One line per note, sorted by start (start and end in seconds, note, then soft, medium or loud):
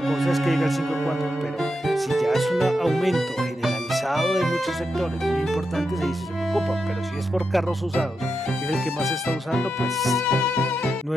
0.03 0.80 C#3 medium
0.03 1.30 C#4 medium
0.03 1.30 C#5 medium
0.03 0.79 F#5 medium
0.81 1.57 D3 medium
0.81 1.56 F#5 medium
1.58 1.67 D3 medium
1.58 1.66 F4 medium
1.58 1.82 F5 medium
1.58 1.67 G5 medium
1.84 1.92 D3 medium
1.84 2.08 G4 medium
1.84 1.92 G5 medium
2.09 2.18 D3 medium
2.09 2.37 A4 medium
2.09 2.17 G5 medium
2.09 2.18 A5 medium
2.35 2.43 C3 medium
2.35 2.62 B4 medium
2.35 2.43 E5 medium
2.35 2.43 B5 medium
2.60 2.68 C3 medium
2.60 2.88 A4 medium
2.60 2.68 E5 medium
2.60 2.68 A5 medium
2.86 2.94 C3 medium
2.86 3.12 G4 medium
2.86 2.95 E5 medium
2.86 3.11 G5 medium
3.12 3.20 B2 medium
3.12 3.20 B4 medium
3.12 3.21 G5 medium
3.12 3.36 B5 medium
3.37 3.45 B2 medium
3.37 3.46 C5 medium
3.37 3.47 G5 soft
3.37 3.45 C6 medium
3.63 3.72 B2 medium
3.63 3.71 D5 medium
3.63 3.73 G5 medium
3.63 3.89 D6 medium
3.89 3.97 C3 medium
3.89 3.98 E5 loud
3.89 3.98 G5 soft
3.89 3.98 E6 medium
4.15 4.24 C3 medium
4.15 4.43 D5 medium
4.15 4.24 G5 medium
4.15 4.41 D6 medium
4.41 4.50 C3 medium
4.41 4.67 C5 medium
4.41 4.50 G5 medium
4.41 4.69 C6 medium
4.67 5.49 E2 medium
4.67 4.75 E4 medium
4.67 4.94 E5 medium
4.67 5.49 G5 medium
4.94 5.02 F4 medium
4.94 5.02 F5 medium
5.20 5.47 G4 medium
5.20 5.29 G5 medium
5.47 6.28 F2 medium
5.47 5.55 A4 medium
5.47 5.55 A5 medium
5.47 5.87 A5 medium
5.74 5.83 D4 medium
5.74 5.82 D5 medium
5.88 6.31 B5 soft
6.00 6.09 F4 medium
6.00 6.08 F5 medium
6.28 7.10 G2 medium
6.28 7.09 E4 medium
6.28 7.10 E5 medium
6.28 7.11 C6 medium
7.12 7.73 G2 medium
7.12 7.20 D6 medium
7.39 7.47 C6 medium
7.66 7.74 B5 medium
7.93 8.02 C3 medium
7.93 8.02 G3 medium
7.93 8.03 G4 medium
7.93 8.01 E5 medium
8.20 8.28 C3 medium
8.20 8.29 G3 medium
8.20 8.29 G4 medium
8.20 8.47 F5 medium
8.45 8.55 C3 medium
8.45 8.55 G3 medium
8.45 8.56 G4 medium
8.45 8.74 G5 loud
8.73 8.82 C3 medium
8.73 8.81 G3 medium
8.73 8.81 G4 medium
8.73 8.98 A5 loud
8.99 9.08 C3 medium
8.99 9.07 G3 medium
8.99 9.08 G4 medium
8.99 9.24 G5 loud
9.25 9.34 C3 medium
9.25 9.34 G3 medium
9.25 9.34 G4 medium
9.25 9.33 E5 loud
9.51 9.60 B2 medium
9.51 9.60 G3 medium
9.51 9.61 F4 medium
9.51 10.84 B4 loud
9.79 9.87 B2 medium
9.79 9.87 G3 medium
9.79 9.87 F4 medium
10.05 10.13 B2 medium
10.05 10.13 G3 medium
10.05 10.14 F4 medium
10.31 10.39 C3 medium
10.31 10.39 G3 medium
10.31 10.39 E4 medium
10.56 10.65 C3 medium
10.56 10.64 G3 medium
10.56 10.66 E4 medium
10.83 10.92 C3 medium
10.83 10.91 G3 medium
10.83 10.93 E4 medium
10.83 11.01 A4 medium